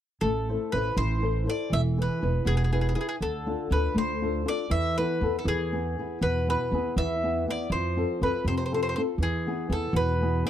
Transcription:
0.21 0.55 A1 medium
0.21 0.72 A3 soft
0.21 0.74 A4 medium
0.49 0.72 E4 soft
0.49 0.72 A4 soft
0.49 0.72 C5 soft
0.72 0.89 A1 medium
0.72 1.14 E4 soft
0.72 1.14 A4 soft
0.72 0.97 B4 medium
0.72 1.14 C5 soft
0.96 1.46 A1 medium
0.96 1.46 E3 medium
0.96 1.45 C5 medium
1.22 1.45 E4 soft
1.22 1.46 A4 soft
1.22 1.46 C5 soft
1.46 1.66 E4 soft
1.46 1.67 A4 soft
1.46 1.67 C5 soft
1.46 1.71 D5 medium
1.70 2.05 E1 medium
1.70 2.20 E3 medium
1.70 1.80 E5 medium
1.98 2.21 E4 soft
1.98 2.21 G#4 soft
1.98 2.21 B4 soft
1.98 2.45 B4 medium
2.22 2.38 E1 medium
2.22 2.63 E4 soft
2.22 2.63 G#4 soft
2.22 2.63 B4 soft
2.45 2.95 E1 medium
2.45 2.95 B2 medium
2.45 2.55 G#4 medium
2.57 2.63 G#4 soft
2.64 2.71 G#4 soft
2.72 2.94 E4 soft
2.72 2.79 G#4 soft
2.72 2.94 G#4 soft
2.72 2.95 B4 soft
2.81 2.87 G#4 soft
2.89 2.94 G#4 soft
2.95 3.15 E4 soft
2.95 3.00 G#4 soft
2.95 3.15 G#4 soft
2.95 3.16 B4 soft
3.01 3.07 G#4 soft
3.09 3.15 G#4 medium
3.20 3.54 D2 medium
3.20 3.70 D3 medium
3.20 3.69 A4 medium
3.46 3.70 D4 soft
3.46 3.71 F4 soft
3.46 3.72 A4 soft
3.71 3.86 D2 medium
3.71 4.12 D4 soft
3.71 4.12 F4 soft
3.71 4.13 A4 medium
3.71 3.96 B4 medium
3.94 4.44 D2 medium
3.94 4.44 A3 medium
3.94 4.48 C5 medium
4.22 4.44 D4 soft
4.22 4.44 F4 soft
4.22 4.45 A4 soft
4.45 4.65 D4 soft
4.45 4.65 F4 soft
4.45 4.65 A4 soft
4.45 4.69 D5 medium
4.70 5.03 E2 medium
4.70 5.19 E3 medium
4.70 4.96 E5 medium
4.98 5.20 B3 soft
4.98 5.21 E4 soft
4.98 5.22 A4 soft
4.98 5.36 B4 medium
5.21 5.37 E2 medium
5.21 5.40 B3 soft
5.21 5.41 E4 soft
5.21 5.41 A4 soft
5.39 5.45 A4 soft
5.44 5.94 E2 medium
5.44 5.94 E3 medium
5.44 6.18 G#4 medium
5.72 5.97 B3 soft
5.72 5.98 E4 soft
5.72 5.98 G#4 soft
5.98 6.39 B3 soft
5.98 6.39 E4 soft
5.98 6.39 G#4 soft
6.21 6.54 E2 medium
6.21 6.70 B2 medium
6.21 6.47 B4 medium
6.48 6.72 B3 soft
6.48 6.72 E4 soft
6.48 6.73 G#4 soft
6.48 6.94 B4 medium
6.72 6.87 E2 medium
6.72 7.13 B3 soft
6.72 7.14 E4 soft
6.72 7.14 G#4 soft
6.96 7.45 E2 medium
6.96 7.46 E3 medium
6.96 7.44 E5 medium
7.23 7.46 B3 soft
7.23 7.47 E4 soft
7.23 7.47 G#4 soft
7.48 7.66 B3 soft
7.48 7.67 E4 soft
7.48 7.67 G#4 soft
7.48 7.71 D5 medium
7.70 8.03 F2 medium
7.70 8.21 F3 medium
7.70 8.23 C5 medium
7.97 8.21 C4 soft
7.97 8.20 F4 soft
7.97 8.21 A4 soft
8.21 8.37 F2 medium
8.21 8.62 C4 soft
8.21 8.62 F4 soft
8.21 8.63 A4 medium
8.21 8.44 B4 medium
8.44 8.93 F2 medium
8.44 8.95 C3 medium
8.44 8.54 C5 medium
8.57 8.63 C5 medium
8.66 8.71 C5 soft
8.72 8.96 C4 soft
8.72 8.97 F4 soft
8.72 8.97 A4 medium
8.72 8.79 C5 soft
8.83 8.87 C5 medium
8.89 8.94 C5 soft
8.96 9.16 C4 soft
8.96 9.16 F4 soft
8.96 9.16 A4 soft
8.96 9.01 C5 medium
9.18 9.52 E2 medium
9.18 9.69 E3 medium
9.23 9.73 G#4 medium
9.47 9.69 B3 soft
9.47 9.70 E4 soft
9.47 9.69 G#4 soft
9.70 9.85 E2 medium
9.70 10.11 B3 soft
9.70 10.11 E4 soft
9.70 10.11 G#4 medium
9.70 9.96 A4 medium
9.93 10.42 E2 medium
9.93 10.44 B2 medium
9.93 10.46 B4 medium
10.21 10.43 B3 soft
10.21 10.44 E4 soft
10.21 10.44 G#4 soft
10.45 10.50 B3 soft
10.45 10.50 E4 soft
10.45 10.50 G#4 soft
10.45 10.50 D5 medium

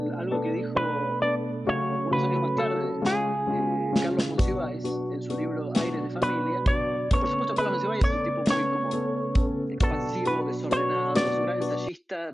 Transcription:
0.00 1.65 B2 medium
0.00 2.99 A3 medium
0.00 0.12 B3 medium
0.00 0.12 D4 soft
0.00 1.65 D4 medium
0.00 0.12 A4 medium
0.31 0.57 B3 medium
0.31 0.58 D4 medium
0.31 0.58 A4 medium
0.76 1.02 B3 medium
0.76 1.03 D4 medium
0.76 1.03 A4 medium
0.76 1.22 B4 medium
1.22 1.48 B3 medium
1.22 1.48 D4 soft
1.22 1.48 A4 medium
1.22 1.34 D5 medium
1.65 3.01 C#3 medium
1.65 1.93 C#3 medium
1.65 3.01 F#3 soft
1.65 1.93 A3 medium
1.65 3.01 C#4 medium
1.65 1.93 C#4 medium
1.65 1.93 F#4 medium
1.65 2.12 C#5 medium
2.10 2.37 C#3 medium
2.10 2.38 A3 medium
2.10 2.37 C#4 medium
2.10 2.38 F#4 medium
2.10 2.59 B4 medium
2.56 2.83 C#3 medium
2.56 2.83 A3 soft
2.56 2.83 C#4 soft
2.56 2.83 F#4 medium
2.56 3.05 A4 medium
3.02 4.37 C#3 medium
3.02 3.28 G#3 medium
3.02 4.38 G#3 soft
3.02 3.29 C#4 medium
3.02 3.28 F4 medium
3.02 4.38 F4 medium
3.02 snare soft
3.06 4.03 G#4 medium
3.47 3.74 G#3 medium
3.47 3.74 C#4 medium
3.47 3.74 F4 medium
3.92 4.19 G#3 medium
3.92 4.19 C#4 medium
3.92 4.19 F4 medium
3.92 snare medium
4.19 snare medium
4.37 7.09 B2 medium
4.37 7.08 F#3 soft
4.37 4.64 B3 medium
4.37 4.65 D4 medium
4.37 7.08 D4 medium
4.37 4.65 F#4 medium
4.37 kick medium
4.37 closed hi-hat medium
4.84 5.11 B3 medium
4.84 5.10 D4 soft
4.84 5.10 F#4 medium
4.84 closed hi-hat soft
5.30 5.56 B3 soft
5.30 5.56 D4 soft
5.30 5.56 F#4 medium
5.30 closed hi-hat soft
5.75 6.01 B3 medium
5.75 6.01 D4 medium
5.75 6.02 F#4 medium
5.75 snare medium
5.75 closed hi-hat medium
6.21 6.47 B3 medium
6.21 6.47 D4 soft
6.21 6.47 F#4 medium
6.21 6.67 B4 medium
6.21 closed hi-hat soft
6.66 6.92 B3 medium
6.66 6.93 D4 medium
6.66 6.92 F#4 medium
6.66 7.13 D5 medium
6.66 kick medium
6.66 closed hi-hat soft
7.11 9.78 C#3 medium
7.11 9.78 A3 soft
7.11 7.37 B3 medium
7.11 9.78 B3 medium
7.11 7.38 C#4 medium
7.11 7.38 A4 medium
7.11 7.58 C#5 medium
7.11 kick medium
7.11 closed hi-hat medium
7.56 7.83 B3 medium
7.56 7.82 C#4 medium
7.56 7.83 A4 medium
7.56 8.03 B4 medium
7.56 closed hi-hat soft
8.01 8.27 B3 medium
8.01 8.27 C#4 soft
8.01 8.27 A4 medium
8.01 8.49 D5 medium
8.01 kick medium
8.01 closed hi-hat soft
8.46 8.72 B3 medium
8.46 8.72 C#4 medium
8.46 8.73 A4 medium
8.46 snare medium
8.46 closed hi-hat medium
8.50 9.45 C#5 medium
8.91 9.17 B3 medium
8.91 9.17 C#4 medium
8.91 9.18 A4 medium
8.91 closed hi-hat soft
9.35 9.62 B3 medium
9.35 9.62 C#4 medium
9.35 9.62 A4 medium
9.35 kick medium
9.35 closed hi-hat soft
9.80 11.89 B2 medium
9.80 11.89 F#3 medium
9.80 10.06 B3 medium
9.80 10.06 D4 medium
9.80 11.89 D4 medium
9.80 10.06 F#4 medium
9.80 10.28 A4 medium
9.80 kick medium
9.80 closed hi-hat medium
10.25 10.51 B3 medium
10.25 10.51 D4 medium
10.25 10.51 F#4 medium
10.25 10.39 B4 medium
10.25 closed hi-hat soft
10.70 10.96 B3 medium
10.70 10.96 D4 medium
10.70 10.96 F#4 medium
10.70 11.13 C#5 medium
10.70 closed hi-hat soft
11.15 11.41 B3 medium
11.15 11.41 D4 medium
11.15 11.41 F#4 medium
11.15 11.89 D5 medium
11.15 snare medium
11.15 closed hi-hat medium
11.60 11.86 B3 medium
11.60 11.86 D4 medium
11.60 11.86 F#4 medium
11.60 closed hi-hat soft

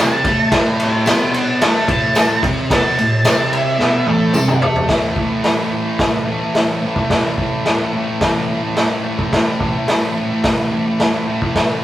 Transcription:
0.00 0.24 C3 loud
0.00 0.24 C4 loud
0.00 0.53 A5 loud
0.25 0.52 A3 medium
0.25 0.52 A4 loud
0.25 kick loud
0.25 ride medium
0.52 1.06 A2 medium
0.52 1.06 A3 loud
0.52 kick medium
0.52 snare loud
0.52 ride medium
0.80 1.08 E5 medium
0.80 ride medium
0.84 1.08 C6 loud
1.06 1.60 B2 medium
1.06 1.61 B3 loud
1.06 1.33 E5 medium
1.06 1.34 C6 loud
1.06 snare loud
1.06 ride loud
1.06 tambourine medium
1.34 1.61 A5 medium
1.34 1.62 D6 medium
1.34 ride medium
1.61 1.87 A3 loud
1.61 1.88 A4 loud
1.61 1.87 A5 medium
1.61 1.88 D6 loud
1.61 snare loud
1.61 ride loud
1.88 2.42 A2 loud
1.88 2.43 A3 loud
1.88 2.41 A5 medium
1.88 kick loud
1.88 ride medium
2.15 snare loud
2.15 ride medium
2.15 tambourine loud
2.43 2.69 C3 loud
2.43 2.70 C4 medium
2.43 kick loud
2.43 ride medium
2.70 2.97 B2 medium
2.70 2.98 B3 loud
2.70 3.51 A5 loud
2.70 kick loud
2.70 snare loud
2.70 ride loud
2.99 3.20 A2 medium
2.99 ride medium
3.25 3.78 C3 medium
3.25 3.79 C4 loud
3.25 snare loud
3.25 ride loud
3.25 tambourine loud
3.53 4.06 E5 loud
3.53 ride medium
3.79 4.05 B2 loud
3.79 4.06 B3 loud
3.79 snare medium
4.07 4.33 A2 loud
4.07 4.34 A3 loud
4.07 4.60 A4 loud
4.07 high tom medium
4.33 4.61 C3 medium
4.33 4.61 C4 loud
4.33 mid tom medium
4.33 tambourine loud
4.48 mid tom medium
4.61 4.88 A3 medium
4.61 4.89 A4 loud
4.61 floor tom loud
4.76 floor tom medium
4.88 5.15 A2 medium
4.88 5.17 E3 medium
4.88 kick loud
4.88 snare loud
4.88 open hi-hat soft
4.92 5.19 A3 medium
5.16 5.43 A2 medium
5.16 5.34 E3 medium
5.16 kick medium
5.20 5.30 A3 medium
5.30 5.48 A3 medium
5.34 5.46 E3 medium
5.44 5.70 A2 medium
5.44 5.60 E3 medium
5.44 snare medium
5.44 open hi-hat soft
5.48 5.55 A3 medium
5.56 5.74 A3 medium
5.60 5.72 E3 medium
5.70 6.26 A2 medium
5.70 5.89 E3 medium
5.75 5.85 A3 medium
5.85 6.30 A3 medium
5.89 6.28 E3 medium
5.99 kick loud
5.99 snare loud
5.99 open hi-hat soft
6.27 6.53 A2 medium
6.27 6.44 E3 medium
6.27 6.40 A3 medium
6.41 6.58 A3 medium
6.45 6.55 E3 medium
6.54 6.81 A2 medium
6.54 6.84 E3 medium
6.54 snare medium
6.54 open hi-hat soft
6.58 6.86 A3 loud
6.81 7.08 A2 medium
6.81 6.99 E3 medium
6.86 6.95 A3 medium
6.96 7.11 E3 medium
6.96 7.13 A3 medium
6.96 kick medium
7.09 7.36 A2 medium
7.09 7.39 E3 medium
7.09 kick medium
7.09 snare loud
7.09 open hi-hat soft
7.13 7.41 A3 medium
7.37 7.66 A2 medium
7.37 7.56 E3 medium
7.37 kick medium
7.41 7.51 A3 medium
7.52 7.70 A3 medium
7.56 7.68 E3 medium
7.66 7.94 A2 medium
7.66 7.84 E3 medium
7.66 snare loud
7.66 open hi-hat soft
7.71 7.80 A3 medium
7.80 7.96 E3 medium
7.80 7.98 A3 medium
7.94 8.50 A2 medium
7.94 8.12 E3 medium
7.98 8.07 A3 medium
8.07 8.54 A3 medium
8.12 8.52 E3 medium
8.21 kick medium
8.21 snare loud
8.21 open hi-hat soft
8.50 8.76 A2 medium
8.50 8.67 E3 medium
8.54 8.62 A3 medium
8.63 8.79 A3 medium
8.67 8.78 E3 soft
8.76 9.04 A2 medium
8.76 9.06 E3 medium
8.76 9.08 A3 medium
8.76 snare medium
8.76 open hi-hat soft
9.04 9.32 A2 medium
9.04 9.22 E3 medium
9.08 9.18 A3 medium
9.18 9.36 A3 medium
9.18 kick medium
9.22 9.34 E3 medium
9.32 9.60 A2 medium
9.32 9.62 E3 medium
9.32 kick medium
9.32 snare loud
9.32 open hi-hat soft
9.36 9.64 A3 medium
9.60 9.87 A2 medium
9.60 9.77 E3 medium
9.60 kick medium
9.65 9.73 A3 medium
9.74 9.89 E3 medium
9.74 9.91 A3 medium
9.87 10.16 A2 medium
9.87 10.06 E3 medium
9.87 10.02 A3 medium
9.87 snare loud
9.87 open hi-hat soft
10.02 10.20 A3 medium
10.06 10.18 E3 medium
10.16 10.72 A2 medium
10.16 10.33 E3 medium
10.16 10.29 A3 medium
10.30 10.76 A3 medium
10.34 10.74 E3 medium
10.44 kick loud
10.44 snare loud
10.44 open hi-hat medium
10.72 11.00 A2 medium
10.72 10.90 E3 medium
10.77 10.86 A3 medium
10.86 11.04 A3 medium
10.90 11.02 E3 medium
11.00 11.28 A2 medium
11.00 11.30 E3 loud
11.00 snare medium
11.00 open hi-hat soft
11.04 11.32 A3 medium
11.28 11.56 A2 medium
11.28 11.46 E3 medium
11.32 11.42 A3 medium
11.42 11.60 A3 medium
11.42 kick medium
11.47 11.58 E3 medium
11.56 11.84 A2 medium
11.56 11.84 E3 medium
11.56 kick medium
11.56 snare loud
11.56 open hi-hat soft
11.61 11.84 A3 loud

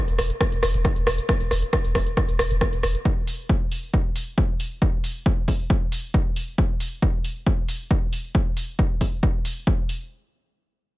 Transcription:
0.08 0.18 E1 medium
0.08 closed hi-hat medium
0.19 0.30 E1 loud
0.19 cross-stick medium
0.19 open hi-hat loud
0.30 closed hi-hat medium
0.41 kick loud
0.41 cross-stick loud
0.41 closed hi-hat medium
0.52 0.62 E1 medium
0.52 closed hi-hat medium
0.63 0.74 E1 loud
0.63 cross-stick medium
0.63 open hi-hat loud
0.74 0.85 E1 medium
0.74 closed hi-hat medium
0.85 kick loud
0.85 cross-stick medium
0.85 closed hi-hat medium
0.96 1.06 E1 medium
0.96 closed hi-hat medium
1.07 1.18 E1 loud
1.07 cross-stick loud
1.07 open hi-hat loud
1.18 closed hi-hat medium
1.29 kick loud
1.29 cross-stick loud
1.29 closed hi-hat medium
1.40 1.50 E1 medium
1.40 closed hi-hat medium
1.51 1.62 E1 loud
1.51 cross-stick medium
1.51 open hi-hat loud
1.73 kick loud
1.73 cross-stick loud
1.73 closed hi-hat medium
1.85 1.94 E1 medium
1.85 closed hi-hat medium
1.95 2.06 E1 loud
1.95 kick medium
1.95 cross-stick medium
1.95 open hi-hat medium
2.07 closed hi-hat medium
2.17 kick loud
2.17 cross-stick medium
2.17 closed hi-hat medium
2.29 2.39 E1 medium
2.29 closed hi-hat medium
2.39 2.50 E1 loud
2.39 cross-stick loud
2.39 open hi-hat loud
2.51 2.61 E1 medium
2.51 closed hi-hat medium
2.61 kick loud
2.61 cross-stick loud
2.61 closed hi-hat medium
2.73 2.83 E1 medium
2.73 closed hi-hat medium
2.83 2.95 E1 loud
2.83 cross-stick medium
2.83 open hi-hat loud
2.95 closed hi-hat soft
3.05 kick loud
3.27 open hi-hat loud
3.49 kick loud
3.72 open hi-hat medium
3.94 kick loud
4.16 open hi-hat loud
4.38 kick loud
4.60 open hi-hat loud
4.82 kick loud
5.04 open hi-hat loud
5.26 kick loud
5.48 kick medium
5.48 open hi-hat medium
5.70 kick loud
5.92 open hi-hat loud
6.14 kick loud
6.36 open hi-hat medium
6.58 kick loud
6.80 open hi-hat loud
7.02 kick loud
7.24 open hi-hat medium
7.46 kick loud
7.69 open hi-hat loud
7.91 kick loud
8.13 open hi-hat medium
8.35 kick loud
8.57 open hi-hat loud
8.79 kick loud
9.01 kick medium
9.01 open hi-hat medium
9.23 kick loud
9.45 open hi-hat loud
9.67 kick loud
9.89 open hi-hat medium

